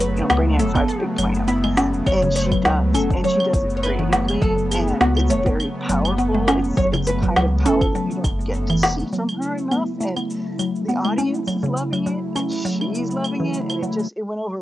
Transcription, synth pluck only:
0.00 0.29 F#3 medium
0.30 0.45 B3 medium
0.59 0.68 A3 medium
0.75 0.88 B3 medium
1.18 1.33 F#3 medium
1.48 1.63 B3 medium
1.64 1.76 G#3 medium
1.77 1.92 C#4 medium
2.07 2.21 F#3 medium
2.22 2.50 C#3 loud
2.52 2.65 F#3 medium
2.66 2.94 F#3 medium
2.95 3.10 C#4 medium
3.24 3.82 F#3 medium
3.99 4.12 E3 medium
4.42 4.99 F#3 medium
5.01 5.16 B3 medium
5.30 5.39 A3 medium
5.46 5.59 B3 medium
5.89 6.04 F#3 medium
6.18 6.33 B3 medium
6.34 6.47 G#3 medium
6.48 6.63 C#4 loud
6.77 6.92 F#3 medium
6.93 7.21 C#3 loud
7.23 7.35 F#3 medium
7.37 7.64 F#3 medium
7.66 7.81 C#4 loud
7.95 8.52 F#3 medium
8.70 8.82 E3 medium
9.13 9.70 F#3 medium
9.71 9.86 B3 medium
10.01 10.10 A3 medium
10.16 10.29 B3 medium
10.59 10.74 F#3 medium
10.89 11.04 B3 medium
11.05 11.18 G#3 medium
11.18 11.33 C#4 medium
11.47 11.62 F#3 medium
11.63 11.91 C#3 medium
11.93 12.05 F#3 medium
12.06 12.34 F#3 medium
12.36 12.51 C#4 medium
12.65 13.23 F#3 medium
13.40 13.53 E3 medium
13.82 14.10 F#3 medium

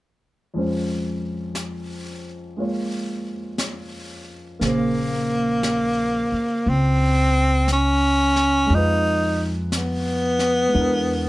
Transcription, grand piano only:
0.54 4.61 F2 soft
0.54 4.61 F3 soft
0.54 2.55 G#3 soft
0.54 4.63 C#4 soft
0.54 4.63 C5 soft
2.57 4.61 G#3 soft
2.57 4.58 A#3 soft
2.57 4.62 F4 soft
2.57 4.62 C#5 soft
4.59 8.70 C#3 soft
4.59 8.68 A#3 soft
4.59 8.70 G#4 soft
4.65 8.71 C5 soft
8.66 10.67 G#3 soft
8.66 10.73 D#4 soft
8.73 10.75 F4 soft
8.73 10.77 B4 medium
10.68 11.29 G#3 soft
10.72 11.29 D4 soft
10.72 11.29 E4 soft
10.80 11.29 A#4 soft

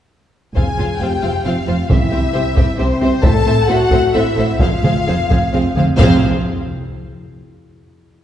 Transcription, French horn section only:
0.55 0.97 G#4 medium
1.00 1.46 G4 medium
1.46 1.91 F4 medium
1.90 2.78 E4 medium
2.80 3.24 C4 medium
3.23 3.68 A4 loud
3.68 4.13 F#4 loud
4.15 4.61 E4 medium
4.61 5.74 F4 medium
6.00 6.18 F4 medium

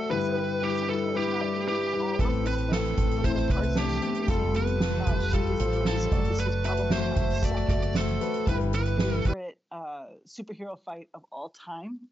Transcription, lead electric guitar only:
0.00 0.11 A4 medium
0.11 0.64 B4 medium
0.63 0.90 G4 medium
0.89 1.16 A4 medium
1.16 1.67 G4 medium
1.68 2.22 G4 medium
2.21 2.44 A4 medium
2.47 2.71 B4 medium
2.73 3.25 A4 medium
3.25 3.49 C5 medium
3.51 3.78 B4 medium
3.78 4.31 G4 medium
4.30 4.56 A4 medium
4.56 5.34 B4 medium
5.34 5.86 A4 medium
5.87 6.39 A4 medium
6.40 6.64 B4 medium
6.66 6.92 B4 medium
6.92 7.45 C5 medium
7.44 7.69 D5 medium
7.70 7.96 D5 medium
7.96 8.44 A4 medium
8.49 8.55 B4 medium
8.75 9.26 B4 medium
9.27 9.34 B4 medium

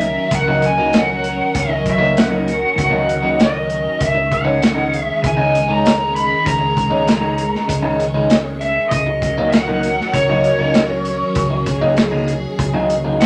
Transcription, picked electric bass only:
0.00 0.17 C#2 loud
0.31 1.40 C#2 medium
1.55 2.63 C#2 loud
2.78 3.86 C#2 medium
4.01 5.09 C#2 medium
5.24 6.32 C#2 medium
6.46 7.54 C#2 loud
7.69 8.77 C#2 medium
8.91 9.99 C#2 loud
10.13 11.22 C#2 medium
11.36 12.45 C#2 medium
12.59 13.25 C#2 medium

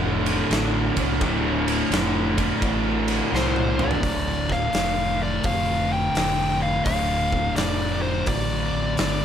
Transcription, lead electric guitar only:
3.35 3.82 C5 medium
3.81 4.52 D5 medium
4.53 5.22 F5 medium
5.23 5.46 D5 medium
5.46 5.92 F5 medium
5.93 6.58 G5 medium
6.63 6.84 F5 medium
6.85 7.52 F5 medium
7.56 8.00 D5 medium
8.02 8.27 C5 medium
8.28 8.94 D5 medium
9.00 9.24 D5 medium

